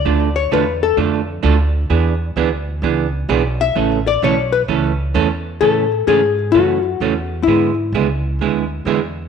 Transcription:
X:1
M:4/4
L:1/8
Q:"Swing" 1/4=129
K:A
V:1 name="Hollow-body jazz guitar"
d c B A z4 | z6 z e- | e d c B z4 | A2 G2 F4 |
E6- E z |]
V:2 name="Hollow-body jazz guitar"
[D,A,D=FA] z [D,A,DFA] z [D,A,DFA] z [D,A,DFA] z | [E,B,DG] z [E,B,DG] z [E,B,DG] z [E,B,DG] z | [C,E,A,CA] z [C,E,A,CA] z [C,E,A,CA] z [C,E,A,CA] z | [C,E,A,CA] z [C,E,A,CA] z [C,E,A,CA] z [C,E,A,CA] z |
[D,G,B,EG] z [D,G,B,EG] z [D,G,B,EG] z [D,G,B,EG] z |]
V:3 name="Upright bass" clef=bass
D,,2 E,,2 =F,,2 D,,2 | E,,2 D,,2 C,,2 B,,,2 | A,,,2 B,,,2 C,,2 E,,2 | A,,2 G,,2 F,,2 E,,2 |
G,,2 C,,2 D,,2 E,,2 |]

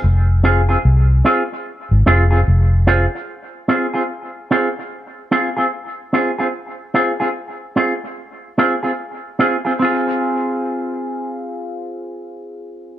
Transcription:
X:1
M:4/4
L:1/16
Q:"Swing 16ths" 1/4=74
K:Fm
V:1 name="Clean electric guitar"
z2 [CFA] [CFA] z2 [CFA] z3 [CFA] [CFA] z2 [CFA] z | z2 [CFA] [CFA] z2 [CFA] z3 [CFA] [CFA] z2 [CFA] [CFA] | z2 [CFA] [CFA] z2 [CFA] z3 [CFA] [CFA] z2 [CFA] [CFA] | [CFA]16 |]
V:2 name="Fingered electric bass" clef=bass
F,,,4 C,,2 z3 A,,, F,,,2 F,,,3 z | z16 | z16 | z16 |]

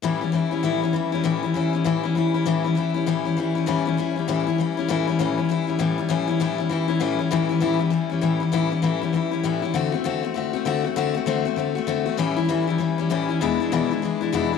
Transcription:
X:1
M:4/4
L:1/8
Q:"Swing" 1/4=197
K:Amix
V:1 name="Steel-string acoustic guitar"
[A,,E,G,CE] [G,CE] [E,G,CE] [G,CE] [A,,E,G,CE] [G,CE] [E,G,CE] [G,CE] | [A,,E,G,CE] [G,CE] [E,G,CE] [G,CE] [A,,E,G,CE] [G,CE] [E,G,CE] [G,CE] | [A,,E,G,CE] [G,CE] [E,G,CE] [G,CE] [A,,E,G,CE] [G,CE] [E,G,CE] [G,CE] | [A,,E,G,CE] [G,CE] [E,G,CE] [G,CE] [A,,E,G,CE] [G,CE] [E,G,CE] [G,CE] |
[A,,E,G,CE] [G,CE] [A,,E,G,CE] [G,CE] [E,G,CE] [G,CE] [A,,E,G,CE] [G,CE] | [A,,E,G,CE] [G,CE] [A,,E,G,CE] [G,CE] [E,G,CE] [G,CE] [A,,E,G,CE] [G,CE] | [A,,E,G,CE] [G,CE] [A,,E,G,CE] [G,CE] [E,G,CE] [G,CE] [A,,E,G,CE] [G,CE] | [A,,E,G,CE] [G,CE] [A,,E,G,CE] [G,CE] [E,G,CE] [G,CE] [A,,E,G,CE] [G,CE] |
[D,A,=CF] [A,CF] [D,A,CF] [A,CF] [D,A,CF] [A,CF] [D,A,CF] [A,CF] | [D,A,=CF] [A,CF] [D,A,CF] [A,CF] [D,A,CF] [A,CF] [D,A,CF] [A,CF] | [A,,E,G,CE] [G,CE] [A,,E,G,CE] [G,CE] [E,G,CE] [G,CE] [A,,E,G,CE] [G,CE] | [E,,B,,E,^G,DE] [E,G,DE] [E,,B,,E,G,DE] [E,G,DE] [E,G,DE] [E,G,DE] [E,,B,,E,G,DE] [E,G,DE] |]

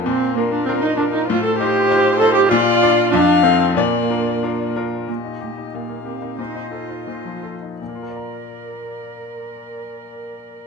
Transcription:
X:1
M:2/4
L:1/16
Q:1/4=92
K:Bb
V:1 name="Violin"
B8 | c8 | d4 f4 | d6 z2 |
e4 f4 | e4 e2 z2 | d8- | d8 |]
V:2 name="Viola"
C2 B, D C E D E | F A G4 A G | F4 D2 C2 | B,6 z2 |
G4 B4 | c4 c2 z2 | B8- | B8 |]
V:3 name="Grand piano"
B,,2 [DFB]2 [DFB]2 [DFB]2 | A,,2 [EFc]2 [EFc]2 [EFc]2 | B,,2 [DFd]2 F,,2 [EFA]2 | B,,2 [DFB]2 [DFB]2 [DFB]2 |
B,, E G E B,, B, G E | B,, E A E B,, F, A E | [B,,B,FBdb]8- | [B,,B,FBdb]8 |]
V:4 name="Cello"
C2 B, D C E D E | F A G4 A G | F4 D2 C2 | B,6 z2 |
B,2 A,2 B,2 C2 | E2 F4 z2 | B8- | B8 |]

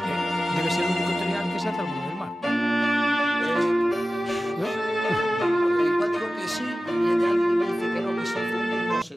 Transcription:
X:1
M:3/4
L:1/16
Q:1/4=81
K:Bb
V:1 name="Violin"
f8- f2 z2 | f2 f2 f2 f2 f2 f2 | f2 f2 f2 f2 f2 f2 | f2 f2 f2 f2 f2 f2 |]
V:2 name="Violin"
B8 A3 z | d2 d2 d2 d2 d2 d2 | e2 e2 e2 e2 e2 e2 | d2 d2 d2 d2 d2 d2 |]
V:3 name="Viola"
D8 C3 z | D6 F2 G4 | A4 F4 E4 | F4 G A G B A3 c |]
V:4 name="Cello" clef=bass
F,,8- F,,3 z | B,,4 B,,4 B,,4 | A,,4 A,,4 A,,4 | B,,4 B,,4 B,,4 |]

